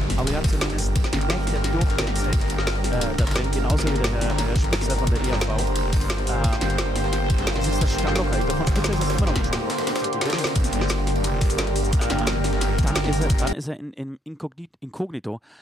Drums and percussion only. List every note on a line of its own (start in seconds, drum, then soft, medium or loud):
0.01 snare medium
0.10 snare soft
0.10 open hi-hat medium
0.10 ride medium
0.18 ride soft
0.27 closed hi-hat loud
0.27 ride medium
0.44 kick loud
0.44 snare soft
0.44 closed hi-hat medium
0.44 open hi-hat medium
0.53 closed hi-hat soft
0.53 ride soft
0.61 snare loud
0.61 closed hi-hat loud
0.61 ride medium
0.70 snare soft
0.70 closed hi-hat soft
0.78 open hi-hat medium
0.78 ride medium
0.96 kick loud
0.96 closed hi-hat medium
0.96 ride medium
1.04 snare soft
1.04 closed hi-hat soft
1.04 ride soft
1.13 snare medium
1.13 closed hi-hat medium
1.13 ride medium
1.21 closed hi-hat soft
1.30 snare loud
1.30 closed hi-hat medium
1.30 ride medium
1.47 snare soft
1.47 open hi-hat medium
1.47 ride medium
1.56 snare medium
1.64 snare soft
1.64 closed hi-hat medium
1.64 ride medium
1.81 kick loud
1.81 closed hi-hat medium
1.81 ride medium
1.90 snare soft
1.90 closed hi-hat soft
1.98 snare loud
1.98 closed hi-hat loud
1.98 ride medium
2.07 snare soft
2.07 closed hi-hat soft
2.16 snare soft
2.16 open hi-hat medium
2.16 ride medium
2.24 ride soft
2.33 kick loud
2.33 closed hi-hat medium
2.33 ride medium
2.41 snare soft
2.41 closed hi-hat soft
2.50 closed hi-hat medium
2.50 ride medium
2.58 snare soft
2.67 snare loud
2.67 closed hi-hat medium
2.67 ride medium
2.76 snare medium
2.84 snare soft
2.84 open hi-hat medium
2.84 ride medium
2.93 ride soft
3.01 closed hi-hat medium
3.01 ride medium
3.18 kick loud
3.18 snare loud
3.18 closed hi-hat medium
3.18 ride medium
3.27 snare medium
3.27 closed hi-hat soft
3.27 ride medium
3.31 snare medium
3.31 ride medium
3.36 snare loud
3.36 closed hi-hat medium
3.44 snare soft
3.44 closed hi-hat soft
3.53 open hi-hat medium
3.53 ride medium
3.70 kick loud
3.70 closed hi-hat medium
3.70 ride medium
3.79 snare soft
3.79 closed hi-hat soft
3.79 ride soft
3.87 snare medium
3.87 closed hi-hat medium
3.87 ride medium
3.96 closed hi-hat soft
4.04 snare loud
4.04 closed hi-hat medium
4.04 ride medium
4.21 snare soft
4.21 open hi-hat medium
4.21 ride medium
4.30 snare medium
4.38 snare soft
4.38 closed hi-hat medium
4.38 ride medium
4.56 kick loud
4.56 closed hi-hat medium
4.56 ride medium
4.64 snare soft
4.64 closed hi-hat soft
4.73 snare loud
4.73 closed hi-hat medium
4.73 ride medium
4.81 snare soft
4.81 closed hi-hat soft
4.90 snare soft
4.90 open hi-hat medium
4.90 ride medium
4.99 ride soft
5.07 kick loud
5.07 closed hi-hat medium
5.07 ride medium
5.16 snare soft
5.16 closed hi-hat soft
5.24 closed hi-hat medium
5.24 ride medium
5.33 snare soft
5.41 snare loud
5.41 closed hi-hat medium
5.41 ride medium
5.50 snare medium
5.58 snare soft
5.58 open hi-hat medium
5.58 ride medium
5.67 ride soft
5.76 closed hi-hat medium
5.76 ride medium
5.93 kick loud
5.93 snare soft
5.93 closed hi-hat medium
5.93 open hi-hat medium
6.01 closed hi-hat soft
6.01 ride soft
6.10 snare loud
6.10 closed hi-hat medium
6.10 ride medium
6.18 snare soft
6.18 closed hi-hat soft
6.27 open hi-hat medium
6.27 ride medium
6.44 kick loud
6.44 closed hi-hat medium
6.44 ride medium
6.53 snare soft
6.53 closed hi-hat soft
6.53 ride soft
6.61 snare medium
6.61 closed hi-hat medium
6.61 ride medium
6.70 closed hi-hat soft
6.78 snare loud
6.78 closed hi-hat medium
6.78 ride medium
6.96 snare soft
6.96 open hi-hat medium
6.96 ride medium
7.04 snare medium
7.13 snare soft
7.13 closed hi-hat medium
7.13 ride medium
7.30 kick loud
7.30 closed hi-hat medium
7.30 ride medium
7.38 snare soft
7.38 closed hi-hat soft
7.47 snare loud
7.47 closed hi-hat medium
7.47 ride medium
7.56 snare soft
7.56 closed hi-hat soft
7.64 snare soft
7.64 open hi-hat medium
7.64 ride medium
7.73 ride soft
7.81 kick loud
7.81 closed hi-hat loud
7.81 ride medium
7.90 snare soft
7.90 closed hi-hat soft
7.98 closed hi-hat medium
7.98 ride medium
8.07 snare soft
8.16 snare loud
8.16 closed hi-hat medium
8.16 ride medium
8.24 snare medium
8.33 snare soft
8.33 open hi-hat medium
8.33 ride medium
8.41 ride soft
8.50 closed hi-hat loud
8.50 ride medium
8.67 kick loud
8.67 snare loud
8.67 closed hi-hat medium
8.67 ride medium
8.76 snare loud
8.76 closed hi-hat soft
8.76 ride medium
8.84 snare loud
8.84 closed hi-hat loud
8.84 ride medium
8.93 snare loud
8.93 closed hi-hat soft
8.93 ride medium
9.01 snare loud
9.01 open hi-hat medium
9.01 ride medium
9.10 snare loud
9.10 ride medium
9.18 kick loud
9.18 closed hi-hat loud
9.18 ride medium
9.27 snare soft
9.27 closed hi-hat soft
9.27 ride soft
9.36 kick medium
9.36 snare medium
9.36 closed hi-hat medium
9.36 ride medium
9.44 closed hi-hat soft
9.53 snare loud
9.53 closed hi-hat loud
9.53 ride medium
9.70 snare loud
9.70 snare soft
9.70 open hi-hat medium
9.70 ride medium
9.78 snare loud
9.78 ride medium
9.87 snare loud
9.87 snare soft
9.87 closed hi-hat loud
9.87 ride medium
9.96 snare loud
9.96 ride medium
10.04 closed hi-hat medium
10.13 closed hi-hat soft
10.21 snare medium
10.21 closed hi-hat loud
10.21 ride medium
10.26 snare medium
10.26 ride medium
10.30 snare loud
10.30 closed hi-hat soft
10.30 ride medium
10.33 snare medium
10.38 snare loud
10.38 open hi-hat medium
10.38 ride medium
10.44 snare loud
10.47 snare loud
10.47 ride medium
10.56 kick loud
10.56 closed hi-hat medium
10.56 ride medium
10.56 cabasa soft
10.64 snare soft
10.64 closed hi-hat soft
10.64 cabasa medium
10.73 closed hi-hat medium
10.73 ride medium
10.73 cabasa soft
10.81 snare soft
10.90 snare loud
10.90 closed hi-hat loud
10.90 ride medium
10.90 cabasa soft
10.98 snare medium
11.07 snare soft
11.07 open hi-hat medium
11.07 ride medium
11.16 ride soft
11.24 closed hi-hat loud
11.24 ride medium
11.24 cabasa soft
11.41 kick loud
11.41 snare soft
11.41 closed hi-hat medium
11.41 open hi-hat medium
11.41 cabasa soft
11.50 closed hi-hat soft
11.50 ride soft
11.50 cabasa medium
11.58 snare loud
11.58 closed hi-hat loud
11.58 ride medium
11.58 cabasa medium
11.67 snare soft
11.67 closed hi-hat soft
11.76 open hi-hat medium
11.76 ride medium
11.84 cabasa soft
11.93 kick loud
11.93 closed hi-hat medium
11.93 ride medium
11.93 cabasa soft
12.01 snare soft
12.01 closed hi-hat soft
12.01 ride soft
12.01 cabasa medium
12.10 snare medium
12.10 closed hi-hat medium
12.10 ride medium
12.10 cabasa soft
12.19 closed hi-hat soft
12.27 snare loud
12.27 closed hi-hat medium
12.27 ride medium
12.27 cabasa soft
12.44 snare soft
12.44 open hi-hat medium
12.44 ride medium
12.44 cabasa soft
12.53 snare medium
12.61 snare soft
12.61 closed hi-hat medium
12.61 ride medium
12.61 cabasa soft
12.78 kick loud
12.78 closed hi-hat medium
12.78 ride medium
12.78 cabasa soft
12.87 snare soft
12.87 closed hi-hat soft
12.87 cabasa medium
12.96 snare loud
12.96 closed hi-hat loud
12.96 ride medium
12.96 cabasa soft
13.04 snare soft
13.04 snare medium
13.04 closed hi-hat soft
13.13 snare soft
13.13 open hi-hat medium
13.13 ride medium
13.21 ride soft
13.21 cabasa soft
13.30 kick loud
13.30 closed hi-hat medium
13.30 ride medium
13.30 cabasa soft
13.39 snare soft
13.39 closed hi-hat soft
13.39 cabasa medium
13.47 closed hi-hat medium
13.47 ride medium
13.47 cabasa soft